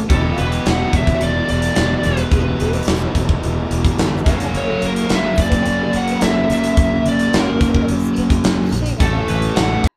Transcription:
Already playing: distorted electric guitar A3 C#4 E4 A4
0.09 fingered electric bass E1, distorted electric guitar E2 B2 E3 G3 B3 E4 G4, lead electric guitar A4, kick, closed hi-hat
0.38 fingered electric bass E1, lead electric guitar B4, closed hi-hat
0.52 closed hi-hat
0.66 fingered electric bass E1, snare, closed hi-hat
0.70 lead electric guitar F#5
0.93 fingered electric bass E1, lead electric guitar E5, kick, closed hi-hat
1.07 kick, closed hi-hat
1.21 fingered electric bass E1, lead electric guitar D5, closed hi-hat
1.49 fingered electric bass E1, lead electric guitar D5, closed hi-hat
1.62 closed hi-hat
1.75 fingered electric bass E1, snare, closed hi-hat
2.03 fingered electric bass E1, lead electric guitar B4, snare, closed hi-hat
2.17 closed hi-hat
2.31 fingered electric bass E1, kick, closed hi-hat
2.60 fingered electric bass E1, closed hi-hat
2.73 closed hi-hat
2.87 fingered electric bass E1, snare, closed hi-hat
3.15 fingered electric bass E1, kick, closed hi-hat
3.29 kick
3.43 fingered electric bass E1, closed hi-hat
3.71 fingered electric bass E1, closed hi-hat
3.85 kick, closed hi-hat
3.98 fingered electric bass G1, snare, closed hi-hat
4.26 fingered electric bass F#1, distorted electric guitar F#2 C#3 F#3 A#3 C#4 F#4, kick, snare, closed hi-hat
4.40 closed hi-hat
4.54 fingered electric bass F#1, lead electric guitar C#5, closed hi-hat
4.82 fingered electric bass F#1, lead electric guitar A#4, closed hi-hat
4.96 closed hi-hat
5.09 fingered electric bass F#1, snare, closed hi-hat
5.15 lead electric guitar E5
5.38 fingered electric bass F#1, lead electric guitar D5, kick, closed hi-hat
5.52 kick, closed hi-hat
5.66 fingered electric bass F#1, closed hi-hat
5.93 fingered electric bass F#1, lead electric guitar F#5, closed hi-hat
6.08 closed hi-hat
6.21 fingered electric bass F#1, lead electric guitar E5, snare, closed hi-hat
6.50 fingered electric bass F#1, lead electric guitar E5, snare, closed hi-hat
6.64 closed hi-hat
6.77 fingered electric bass F#1, kick, closed hi-hat
7.06 fingered electric bass F#1, lead electric guitar D5, closed hi-hat
7.19 closed hi-hat
7.33 fingered electric bass F#1, lead electric guitar A#4, snare, closed hi-hat
7.61 fingered electric bass F#1, kick, closed hi-hat
7.75 kick
7.88 fingered electric bass F#1, closed hi-hat
8.16 fingered electric bass F#1, closed hi-hat
8.30 kick, closed hi-hat
8.44 fingered electric bass F#1, snare, closed hi-hat
8.72 fingered electric bass A#1, closed hi-hat
8.86 closed hi-hat
8.99 fingered electric bass A1, distorted electric guitar A2 E3 A3 C#4 A4, lead electric guitar A4, kick, closed hi-hat
9.28 fingered electric bass A1, lead electric guitar B4, closed hi-hat
9.42 closed hi-hat
9.56 fingered electric bass A1, lead electric guitar F#5, snare, closed hi-hat
9.84 fingered electric bass A1, kick, closed hi-hat

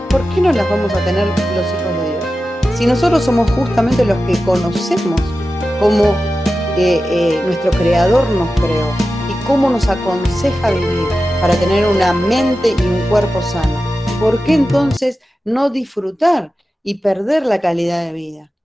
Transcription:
Already playing: upright piano A#3 C4 D#4, steel-string acoustic guitar A#3 D#4 G4
0.10 fingered electric bass F2, steel-string acoustic guitar F3 G#4, upright piano F3, string section D#4 G#4 F5 C6, kick, ride
0.33 upright piano G#4
0.52 upright piano C4, steel-string acoustic guitar D#4, electric slide guitar C5, ride
0.75 upright piano G#4
0.90 electric slide guitar D#5
0.94 fingered electric bass F2, upright piano C4, steel-string acoustic guitar G#4, electric slide guitar D5, ride
1.17 upright piano G#4
1.37 upright piano C4, steel-string acoustic guitar D#4, electric slide guitar D#5, snare, ride
1.59 upright piano G#4
1.79 steel-string acoustic guitar C4, upright piano C4, ride
2.02 upright piano G#4
2.21 upright piano C4, steel-string acoustic guitar D#4, electric slide guitar C5, ride
2.44 upright piano G#4
2.63 fingered electric bass A#1, steel-string acoustic guitar A#3 G4, upright piano A#3, string section A#4 D#5 G5 D#6, electric slide guitar A#4, kick, ride
2.86 upright piano G4
3.05 upright piano A#3, steel-string acoustic guitar D#4, ride
3.28 upright piano G4
3.47 fingered electric bass A#1, upright piano A#3, steel-string acoustic guitar G4, kick, ride
3.70 upright piano G4
3.74 electric slide guitar G#4
3.90 fingered electric bass A#1, steel-string acoustic guitar F3, upright piano A#3, string section A#4 F5 G#5 D6, snare
4.12 upright piano F4
4.32 steel-string acoustic guitar A#3, upright piano A#3, snare
4.54 upright piano F4, snare
4.75 upright piano A#3, steel-string acoustic guitar D4, snare
4.97 upright piano F4, snare
5.17 fingered electric bass D#2, upright piano D#3, steel-string acoustic guitar A#3 G4, violin section G5, string section G5, kick, ride
5.40 upright piano G4
5.60 steel-string acoustic guitar D4, upright piano A#4, electric slide guitar C5, ride
5.82 upright piano G4
6.03 fingered electric bass D#2, steel-string acoustic guitar G4, upright piano A#4, electric slide guitar D5, ride
6.24 upright piano G4
6.45 upright piano A#3, electric slide guitar D#5, snare, ride
6.68 upright piano G4
6.87 steel-string acoustic guitar A#3, upright piano A#4, ride
7.09 upright piano G4
7.30 steel-string acoustic guitar D4, upright piano A#4, electric slide guitar C5, ride
7.51 upright piano G4
7.72 fingered electric bass A#1, steel-string acoustic guitar F3 F4, upright piano A#3, electric slide guitar D5, string section F5 G#5 D6, violin section A#5, kick, ride
7.94 upright piano F4
8.14 upright piano A#3, steel-string acoustic guitar D4, ride
8.36 upright piano F4
8.56 fingered electric bass A#1, upright piano A#3, steel-string acoustic guitar F4, violin section C6, kick, ride
8.78 upright piano F4
8.98 upright piano A#3, steel-string acoustic guitar D4, violin section A#5, snare, ride
9.20 upright piano F4
9.40 steel-string acoustic guitar G#3, upright piano A#3, ride
9.62 upright piano F4
9.82 upright piano A#3, steel-string acoustic guitar D4, violin section A#5, kick, ride
10.02 upright piano F4
10.24 fingered electric bass F1, steel-string acoustic guitar D#3 F4, upright piano F3, string section D#4 A4 C6, violin section C6, kick, ride
10.45 upright piano C4
10.67 upright piano F3, steel-string acoustic guitar C4, electric slide guitar A4, ride
10.76 electric slide guitar A#4
10.82 electric slide guitar A4
10.87 upright piano C4
11.09 fingered electric bass F1, upright piano F3, steel-string acoustic guitar F4, electric slide guitar D#5, ride
11.31 upright piano C4
11.51 upright piano F3, steel-string acoustic guitar C4, electric slide guitar D5, snare, ride
11.72 upright piano C4
11.93 upright piano F3, steel-string acoustic guitar A3, electric slide guitar C5, ride
12.14 upright piano C4
12.35 upright piano F3, steel-string acoustic guitar C4, electric slide guitar D#5, ride
12.57 upright piano C4
12.78 fingered electric bass A#1, steel-string acoustic guitar F3 F4, upright piano A#3, string section A#4 D5 D6, electric slide guitar D5, violin section A#5, kick, ride
13.00 upright piano A#4
13.20 steel-string acoustic guitar D4, upright piano F4, ride
13.42 upright piano A#4
13.63 fingered electric bass A#1, steel-string acoustic guitar F4, upright piano F4, kick, ride
13.85 upright piano A#4
14.06 steel-string acoustic guitar D4, upright piano F4, snare
14.28 upright piano A#4
14.49 steel-string acoustic guitar A#3, upright piano F4, high tom
14.70 upright piano A#4, mid tom
14.91 steel-string acoustic guitar D4, upright piano F4, violin section F5, mid tom

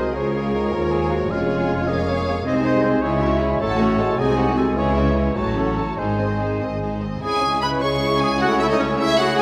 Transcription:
Already playing: double bass section C2, cello section C2, bassoon F#3, french horn section G#3 F#4, viola section G#4, clarinet A#4, violin section C5 D#5, flute section D#5
0.13 double bass section C#2, cello section C#2, bassoon F3, french horn section G#3 F4, clarinet G#4, violin section A#4 C#5, oboe C#5, flute section F5
0.34 bassoon C#3
0.54 bassoon D#3
0.73 double bass section D#2, cello section D#2, bassoon F3, clarinet F4, viola section A#4, flute section A#5
0.91 viola section G#4, flute section G#5
1.09 viola section F#4, flute section F5
1.29 double bass section F1, cello section F2, bassoon G#3, french horn section C#4, viola section F4, violin section G#4 C#5, flute section C#5, oboe F5
1.88 bassoon A#3, viola section G#4, clarinet G#4, violin section C#5 F5, oboe D#5
2.08 oboe C#5
2.28 oboe C#5
2.45 double bass section C2, cello section C3, french horn section G#3 D#4, bassoon G#3, viola section C4, violin section G#4 C5, oboe D#5, flute section D#5
2.64 viola section D#4, violin section C5 D#5, oboe C5
2.84 viola section C4, violin section G#4 C5, oboe C5
3.02 double bass section C#2, cello section C#3, bassoon G#3, viola section E4, french horn section E4, violin section G#4 C#5, clarinet G#4, oboe C#5, flute section E5
3.22 viola section C#4, violin section E4 E5, clarinet F#4
3.40 clarinet E4, viola section E4, violin section G#4 C#5
3.60 double bass section A1, cello section A2, bassoon F#3, viola section A3, french horn section A3 F#4, clarinet A4, violin section A4 A5, oboe C#5, flute section F#5
3.79 bassoon A3, viola section C#4, violin section F#4 F#5
3.98 bassoon G#3, viola section A3, violin section A4 A5
4.17 double bass section C2, cello section C3, bassoon F#3, french horn section G#3, viola section C4, violin section G#4 G#5, clarinet G#4, oboe D#5, flute section G#5
4.37 viola section D#4, clarinet F#4, violin section F#4 F#5
4.57 viola section C4, violin section G#4 G#5, clarinet A4
4.75 double bass section C#2, cello section C#3, bassoon E3, french horn section E4, viola section E4, violin section G#4 C#5, clarinet G#4, oboe C#5, flute section G#5
4.94 viola section C#4, violin section E4 E5
5.14 viola section E4, violin section G#4 C#5
5.35 double bass section A1, cello section A2, bassoon F#3, french horn section F#3 C#4, viola section A3, clarinet F#4, violin section F#4 A5, oboe C#5, flute section A5
5.56 viola section C#4, clarinet A4, violin section A4 F#5
5.76 viola section A3, violin section F#4 A5, clarinet A4
5.97 double bass section G#1, cello section G#2, french horn section D#3 C4, bassoon G#3, viola section D#4, violin section G#4 C5, clarinet G#4, oboe C5, flute section G#5
6.19 viola section C4, violin section C5 D#5
6.40 viola section D#4, violin section G#4 C5
6.60 double bass section G#1, cello section G#2, viola section C4, violin section C5 D#5
6.82 viola section D#4, violin section G#4 C5
7.01 viola section C4, violin section C5 D#5
7.22 double bass section C#2, cello section C#3, french horn section G#3 E4, violin section C#4 E4 G#5, oboe G#4, clarinet G#4, trumpet section C#5, flute section G#5
7.42 violin section G#3 C#4
7.61 violin section C#4 E4 B5, oboe B4, flute section B5
7.65 clarinet B4
7.80 violin section G#3 C#4 C#6, viola section G#4, oboe C#5, clarinet C#5, flute section C#6
8.02 violin section C#4 E4
8.18 violin section G#3 C#4 G#5, flute section G#5
8.23 clarinet G#4, oboe G#4
8.39 french horn section A3, violin section C#4 E4 F#5, oboe F#4, viola section A4, flute section F#5
8.43 clarinet F#4
8.59 violin section A3 C#4 E5, oboe E4, clarinet E4, flute section E5
8.69 oboe D#4, clarinet D#4, violin section D#5, flute section D#5
8.78 oboe C#4, violin section C#4 E4 C#5, clarinet C#4, flute section C#5
8.98 violin section A3 C#4 E5, clarinet E4, oboe E4, viola section G#4, flute section E5
9.18 violin section C#4 E4 F#5, clarinet F#4, oboe F#4, flute section F#5
9.38 clarinet G#4, flute section G#5

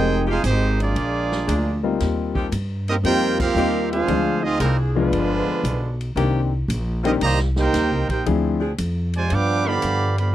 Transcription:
Already playing: upright bass F1, grand piano F3 G#3 C4 D#4 G4, trombone section C4 D#4 A#4, trumpet section D#4 G#4 C5 G5
0.25 saxophone section F3 G#3 D#4 G4, trombone section G#3 C4
0.30 trumpet section D#4 G#4 C5 F5, trombone section F4
0.44 upright bass G#1, trombone section D#3 G#3 C4, trumpet section G#3 D#4 G4 C5, hi-hat pedal, ride
0.80 trombone section F3 G#3 D4, trumpet section A#3 F4 G#4 D5, ride
0.96 upright bass A#1, ride
1.32 snare
1.47 upright bass D2, saxophone section F3 A#3 D4 G#4, hi-hat pedal, ride
1.83 grand piano G3 A#3 C4 D#4 F4
2.00 upright bass D#2, snare, ride
2.34 saxophone section F3 C4 D#4 G4, kick
2.52 upright bass G2, hi-hat pedal, ride
2.88 trombone section A#3 C4 D#4, trumpet section C4 G4 A#4 D#5, ride
3.04 upright bass F2, grand piano G3 A#3 C4 D#4 F4, trombone section A#3 C4 G4, trumpet section F4 A#4 C5 G5, ride
3.40 trombone section A#3 C4 F4, trumpet section C4 G4 A#4 F5, kick, crash
3.55 upright bass D#2, saxophone section F3 C4 D#4 G4, grand piano G3 A#3 C4 D#4 F4, hi-hat pedal
3.91 trombone section G#3 C4 F4, trumpet section D4 G#4 C5 F5, ride
4.08 upright bass D2, grand piano F3 G#3 C4 D4 F4, ride
4.44 trumpet section C4 F4 G#4 D#5, trombone section D#4
4.59 upright bass C2, saxophone section F3 D4 G#4, trumpet section G3 C4 D#4 A#4, trombone section A#3, hi-hat pedal, ride
4.95 trombone section D3 F3 B3, grand piano F3 G#3 B3 D4 F4, trumpet section G#3 D4 F4 B4
5.12 upright bass G1, ride
5.47 muted upright bass stroke
5.64 upright bass B1, hi-hat pedal, ride
6.01 ride
6.16 upright bass C2, saxophone section D#3 A#3 C4 G4, grand piano D#3 A#3 C4 D4 G4, ride
6.68 upright bass A#1, hi-hat pedal, ride
7.03 saxophone section D#3 A#3 C4 F4, grand piano D#3 A#3 C4 D4 G4, trombone section G3 A#3 D#4, trumpet section C4 G4 A#4 D#5, ride
7.21 upright bass C2, trombone section D#3 G3 A#3, trumpet section G4 C5 D#5 A#5, ride
7.38 snare
7.56 trombone section A#3 D#4 G4, trumpet section D#4 A#4 C5 G5, snare
7.74 upright bass D#2, snare, hi-hat pedal, ride
7.91 upright bass C2
8.09 upright bass A#1, trombone section A#3 D#4 G4, trumpet section D#4 A#4 C5 G5, kick, ride
8.26 upright bass D2, grand piano F3 C4 D4 E4 G#4, ride
8.60 saxophone section F3 C4 D4 G#4
8.78 upright bass F2, hi-hat pedal, ride
9.14 trombone section C3 F3 G#3, trumpet section F4 C5 D5 G#5, ride
9.30 upright bass G2, trombone section F3 B3 D4, trumpet section B4 F5 G5 D6, ride
9.64 trombone section D3 F3 B3, saxophone section F3 B3 D#4 G4, trumpet section D5 F5 B5
9.68 trumpet section G4
9.82 upright bass G2, hi-hat pedal, ride
10.18 trombone section D3 F3 B3, trumpet section G4 D5 F5 B5, ride

